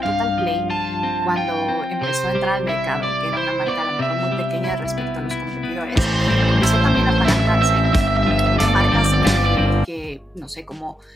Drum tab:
CC |------|------|------|x-----|
HH |------|------|------|--x-x-|
SD |------|------|------|----o-|
BD |------|------|------|o-----|

CC |------|
HH |x-x-x-|
SD |----o-|
BD |o-----|